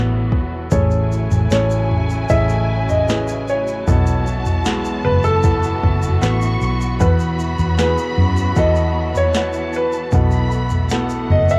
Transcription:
Already playing: fingered electric bass A1, steel-string acoustic guitar B2 B3 E4 A4, string section E3 F#3 B3 F#4, grand piano B3 E4 F#4 G#4 A4 B4
0.32 fingered electric bass E1, kick
0.71 fingered electric bass A1, string section C#3 A3 E4, steel-string acoustic guitar A3, grand piano C#4 E4 G#4 A4 C#5, violin section G#5, kick, floor tom, shaker
0.91 shaker
1.12 steel-string acoustic guitar E4, shaker
1.31 fingered electric bass A1, floor tom, shaker
1.51 fingered electric bass A1, grand piano C#4 E4 G#4 A4 C#5, steel-string acoustic guitar C#4, snare, shaker
1.70 shaker
1.91 floor tom
2.10 shaker
2.29 fingered electric bass A1, grand piano C#4 E4 G#4 A4 E5, steel-string acoustic guitar C#4 E4 G#4, kick, floor tom, shaker
2.49 shaker
2.89 grand piano D#5, floor tom, shaker
3.08 grand piano C#4 E4 G#4 B4, steel-string acoustic guitar C#4 E4 G#4, snare, shaker
3.28 shaker
3.48 grand piano C#5, shaker
3.68 shaker
3.86 fingered electric bass B1, steel-string acoustic guitar B2, string section E3 B3 F#4, grand piano B3 E4 F#4 A4, violin section A5, kick, floor tom, shaker
4.07 shaker
4.27 steel-string acoustic guitar E4, shaker
4.46 floor tom, shaker
4.65 grand piano G#3 B3 E4 F#4, steel-string acoustic guitar B3, snare, shaker
4.85 shaker
5.05 fingered electric bass F#1, grand piano B4, floor tom
5.23 grand piano A4, shaker
5.43 grand piano B3 E4 F#4 A4, steel-string acoustic guitar B3 E4 A4, kick, floor tom, shaker
5.63 shaker
5.83 fingered electric bass F#1, kick
6.02 floor tom, shaker
6.21 fingered electric bass A1, grand piano B3 E4 F#4 B4, steel-string acoustic guitar B3 E4 A4, violin section C#6, snare, shaker
6.41 shaker
6.61 fingered electric bass B1, shaker
6.81 shaker
7.00 fingered electric bass E2, grand piano B2 B3 E4 F#4 A4 B4, steel-string acoustic guitar E3, string section E3 F#3, violin section B5, kick, floor tom, shaker
7.08 grand piano B4
7.19 shaker
7.39 steel-string acoustic guitar E4, shaker
7.59 fingered electric bass E2, floor tom, shaker
7.78 grand piano B3 E4 F#4 G#4 B4, steel-string acoustic guitar B3, snare, shaker
7.98 shaker
8.18 fingered electric bass F#2, floor tom
8.37 shaker
8.56 fingered electric bass E2, grand piano B3 E4 F#4 A4 D#5, steel-string acoustic guitar B3 E4 B4, kick, floor tom, shaker
8.75 shaker
9.15 grand piano C#5, floor tom, shaker
9.34 steel-string acoustic guitar B3 E4 B4, grand piano B3 E4 F#4 B4, violin section A5, snare, shaker
9.53 shaker
9.73 grand piano B4, shaker
9.92 shaker
10.12 fingered electric bass B1, steel-string acoustic guitar B2, string section A3, grand piano B3 E4 F#4 A4, violin section B5, kick, floor tom, shaker
10.31 shaker
10.51 steel-string acoustic guitar E4, shaker
10.70 floor tom, shaker
10.90 grand piano B3 E4 F#4 A4, steel-string acoustic guitar B3, violin section F#5, snare, shaker
11.10 shaker
11.30 fingered electric bass F#1, grand piano D#5, floor tom
11.49 grand piano E5, shaker

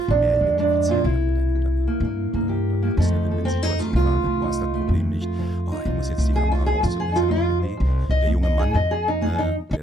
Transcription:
0.08 upright bass A#1, steel-string acoustic guitar A#2 D4
0.41 upright bass F2, steel-string acoustic guitar G#3
0.57 steel-string acoustic guitar G#2 D4
0.88 steel-string acoustic guitar A#2 F4
1.04 upright bass C2, steel-string acoustic guitar C3 E4
1.55 steel-string acoustic guitar E3
1.87 steel-string acoustic guitar A#3
2.00 upright bass G2, steel-string acoustic guitar G2
2.05 steel-string acoustic guitar A#3
2.34 upright bass G2, steel-string acoustic guitar A#3
2.48 steel-string acoustic guitar E3 G4
2.83 steel-string acoustic guitar A#3
2.97 upright bass F2, steel-string acoustic guitar F2 F3 A3 D#4 A4
3.31 steel-string acoustic guitar A4
3.45 steel-string acoustic guitar F3 C4
3.63 steel-string acoustic guitar D#4
3.79 steel-string acoustic guitar A3 F4
3.93 upright bass C2, steel-string acoustic guitar C3 F4
4.24 upright bass C2, steel-string acoustic guitar A3
4.42 steel-string acoustic guitar F3 D#4
4.74 steel-string acoustic guitar A3
4.87 steel-string acoustic guitar F2, upright bass F2
5.21 steel-string acoustic guitar F4
5.39 steel-string acoustic guitar F3
5.72 steel-string acoustic guitar D#4
5.85 upright bass C2, steel-string acoustic guitar C3 F4
6.18 upright bass C2, steel-string acoustic guitar A3
6.33 steel-string acoustic guitar F3 G#4
6.52 steel-string acoustic guitar F4
6.66 steel-string acoustic guitar G#4
6.81 steel-string acoustic guitar F2 F4, upright bass F2
7.00 steel-string acoustic guitar G#4
7.12 steel-string acoustic guitar D#4 F4
7.29 steel-string acoustic guitar A3 F4
7.62 steel-string acoustic guitar C5
7.77 upright bass C2, steel-string acoustic guitar F2
8.09 upright bass C2, steel-string acoustic guitar D#5
8.27 steel-string acoustic guitar A3
8.43 steel-string acoustic guitar D#5
8.57 steel-string acoustic guitar D#4 G#4
8.73 steel-string acoustic guitar F2 D#5, upright bass F2
8.91 steel-string acoustic guitar G#4
9.08 steel-string acoustic guitar D#4
9.21 steel-string acoustic guitar A3 G#4
9.38 steel-string acoustic guitar D#4
9.69 upright bass C2, steel-string acoustic guitar F2 D#4

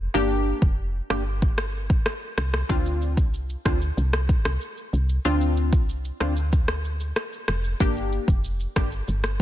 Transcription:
0.14 fm bass G1, synth stab A#3 D4 G4
0.62 fm bass F1, kick
1.10 fm bass G1, synth stab A#3 D4 G4, cross-stick
1.42 kick
1.58 cross-stick
1.90 kick
2.06 cross-stick
2.38 fm bass C2, cross-stick
2.54 cross-stick
2.69 fm bass D2, synth stab C4 D4 F4, kick, shaker
2.86 shaker
3.02 shaker
3.17 fm bass C2, kick, shaker
3.34 shaker
3.49 shaker
3.65 fm bass D2, synth stab C4 D4 F4, kick, cross-stick, shaker
3.81 shaker
3.97 fm bass C2, shaker
4.13 cross-stick, shaker
4.29 kick, shaker
4.45 fm bass C2, cross-stick, shaker
4.61 shaker
4.77 shaker
4.93 fm bass C2, shaker
5.09 shaker
5.25 fm bass D2, synth stab C4 D4 F4, shaker
5.41 shaker
5.57 shaker
5.73 fm bass C2, kick, shaker
5.89 shaker
6.05 shaker
6.20 fm bass D2, synth stab C4 D4 F4, cross-stick, shaker
6.36 shaker
6.53 kick, shaker
6.68 cross-stick, shaker
6.85 shaker
7.00 shaker
7.16 cross-stick, shaker
7.33 shaker
7.48 fm bass F1, cross-stick, shaker
7.64 shaker
7.80 fm bass G1, synth stab A#3 D4 G4, kick, shaker
7.96 shaker
8.12 shaker
8.28 fm bass F1, kick, shaker
8.44 shaker
8.60 shaker
8.76 fm bass G1, synth stab A#3 D4 G4, kick, cross-stick, shaker
8.92 shaker
9.08 fm bass G1, shaker
9.24 cross-stick, shaker

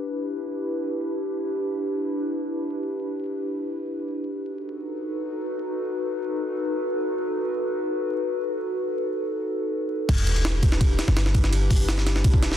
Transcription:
Already playing: ambient pad D4 E4 G4 B4
4.34 ambient pad D#4 F#4 A4 B4
10.09 808-style bass E1, ambient pad D4 E4 G4 B4, kick, crash, ride, sub drop
10.18 ride
10.27 ride
10.36 ride
10.45 snare, ride
10.63 kick, ride
10.72 snare
10.81 kick, ride
10.99 snare, ride
11.08 808-style bass G1, snare
11.17 snare, ride
11.26 snare
11.35 kick, ride
11.44 snare
11.53 ride
11.71 kick, open hi-hat
11.88 snare, ride
11.98 snare
12.06 snare, ride
12.16 snare
12.24 kick, ride
12.34 kick
12.42 808-style bass D1, snare, ride
12.52 snare

